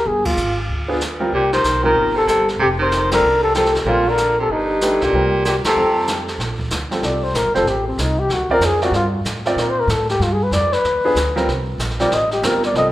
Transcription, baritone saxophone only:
1.34 1.51 A#2 medium
1.52 1.82 D#3 medium
1.84 2.14 D#3 medium
2.15 2.26 C3 medium
2.27 2.47 C3 medium
2.59 2.68 C3 medium
2.79 3.08 D#3 medium
3.12 3.41 D3 medium
3.42 3.53 C3 medium
3.54 3.74 C3 medium
3.86 4.09 A#2 medium
4.08 4.38 D3 medium
4.39 4.52 C3 medium
4.50 5.03 G2 medium
5.01 5.44 A#2 medium
5.45 5.54 A#2 medium
5.66 6.25 C3 medium

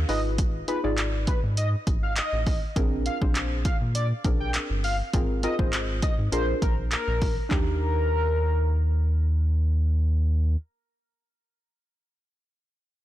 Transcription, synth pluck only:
0.09 0.57 D#4 medium
0.09 0.57 F4 medium
0.09 0.57 G#4 medium
0.09 0.57 B4 medium
0.68 0.78 D#4 medium
0.68 0.78 F4 medium
0.68 0.78 G#4 medium
0.68 0.78 B4 medium
0.84 1.55 D#4 medium
0.84 1.55 F4 medium
0.84 1.55 G#4 medium
0.84 1.55 D5 medium
2.76 3.03 C4 loud
2.76 3.03 D4 medium
2.76 3.03 G#4 medium
2.76 3.03 A#4 loud
3.21 3.84 C4 medium
3.21 3.84 D4 medium
3.21 3.85 G#4 medium
3.21 3.85 C5 medium
4.24 4.79 C4 medium
4.24 4.79 D4 medium
4.24 4.79 G#4 medium
4.24 4.79 A#4 medium
5.13 5.32 C4 loud
5.13 5.32 F4 medium
5.13 5.32 G#4 medium
5.13 5.33 A#4 loud
5.43 5.53 C4 medium
5.43 5.53 F4 medium
5.43 5.53 G#4 medium
5.43 5.53 A#4 medium
5.59 6.30 C4 medium
5.59 6.30 F4 medium
5.59 6.31 G#4 medium
5.59 6.31 C5 medium
6.32 7.28 D4 medium
6.32 7.28 F4 medium
6.32 7.28 G#4 medium
6.32 7.28 A#4 medium
7.49 10.54 D4 medium
7.49 10.56 D#4 medium
7.49 10.58 G4 loud

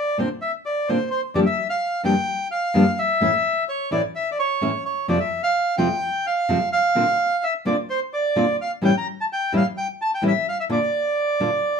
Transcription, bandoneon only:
0.00 0.18 D5 medium
0.19 0.29 C5 medium
0.42 0.52 E5 medium
0.66 0.89 D5 medium
0.88 1.09 C5 medium
1.11 1.21 C5 medium
1.35 1.40 D5 medium
1.46 1.68 E5 medium
1.69 2.02 F5 medium
2.05 2.48 G5 medium
2.51 2.99 F5 medium
2.99 3.64 E5 medium
3.69 3.90 C#5 medium
3.92 4.02 D5 medium
4.16 4.30 E5 medium
4.32 4.38 D5 soft
4.39 4.84 C#5 medium
4.85 5.07 C#5 medium
5.09 5.19 D5 medium
5.20 5.42 E5 medium
5.43 5.76 F5 medium
5.77 6.26 G5 medium
6.27 6.69 F5 medium
6.72 7.44 F5 medium
7.44 7.54 E5 medium
7.66 7.77 D5 medium
7.90 8.00 C5 medium
8.14 8.56 D5 medium
8.62 8.71 F5 medium
8.85 8.95 G5 medium
8.98 9.07 A#5 medium
9.21 9.25 A5 medium
9.33 9.53 G5 medium
9.57 9.66 F5 medium
9.77 9.87 G5 medium
10.02 10.11 A5 medium
10.15 10.23 G5 medium
10.28 10.47 E5 medium
10.49 10.58 F5 medium
10.60 10.65 E5 medium
10.72 11.79 D5 medium

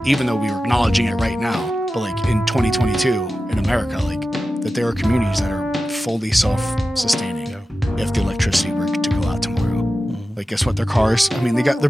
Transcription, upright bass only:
0.02 0.11 D#2 medium
0.72 0.82 E2 medium
0.85 1.12 F#2 loud
2.11 2.21 G#1 medium
2.24 2.68 A1 loud
2.81 2.91 G1 medium
3.53 3.62 B1 medium
3.65 4.18 D2 loud
4.91 5.00 F#1 medium
5.04 5.48 G1 loud
5.61 5.70 F1 medium
6.32 6.41 A1 loud
6.44 6.70 A#1 medium
7.70 7.79 F#1 medium
7.83 8.27 G1 loud
8.40 8.49 F1 medium
9.11 9.47 A1 medium
9.57 9.84 A#1 medium
10.61 11.05 G1 loud

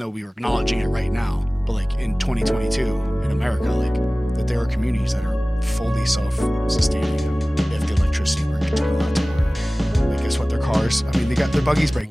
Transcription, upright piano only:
0.45 2.40 A3 medium
0.45 2.41 C#4 medium
0.50 2.42 E4 medium
0.50 2.44 F#4 medium
2.42 3.58 A3 medium
2.42 3.59 C#4 medium
2.47 3.61 E4 medium
2.47 3.62 A4 medium
3.60 6.34 A3 medium
3.60 6.36 B3 medium
3.66 6.37 D4 medium
3.66 6.39 F#4 medium
6.38 6.74 A3 medium
6.38 6.75 B3 medium
6.38 6.76 D4 medium
6.42 6.77 F#4 medium
6.76 8.71 A3 medium
6.76 8.72 C#4 medium
6.81 8.74 D4 medium
6.81 8.75 F#4 medium
8.73 9.89 A3 medium
8.73 9.91 C#4 medium
8.78 9.92 D4 medium
8.78 9.93 B4 medium
9.92 12.01 G#3 medium
9.92 12.01 B3 medium
9.97 12.01 C#4 medium
9.97 12.01 F4 medium

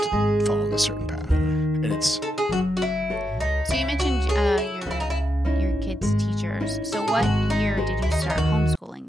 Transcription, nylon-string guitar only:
0.13 0.70 G#3 medium
0.71 1.19 D#4 soft
0.71 1.19 G#4 soft
0.71 1.20 C5 soft
1.30 1.89 D#3 medium
1.90 2.38 D#4 soft
1.90 2.38 G#4 soft
1.90 2.39 C5 soft
2.51 3.08 F#3 medium
3.10 3.58 F#4 soft
3.10 3.58 A4 soft
3.10 3.58 C#5 soft
3.70 4.27 C#3 medium
4.28 4.74 F#4 soft
4.28 4.75 A4 soft
4.28 4.75 C#5 soft
4.86 5.43 C#3 medium
5.45 5.91 C#4 soft
5.45 5.91 D#4 soft
5.45 5.91 E4 medium
6.02 6.59 G#3 medium
6.60 7.07 C#4 soft
6.60 7.07 D#4 soft
6.60 7.07 E4 soft
7.20 7.76 G#3 medium
7.77 8.24 F#4 medium
7.77 8.24 G#4 soft
7.77 8.25 C5 medium
8.36 8.75 D#3 medium

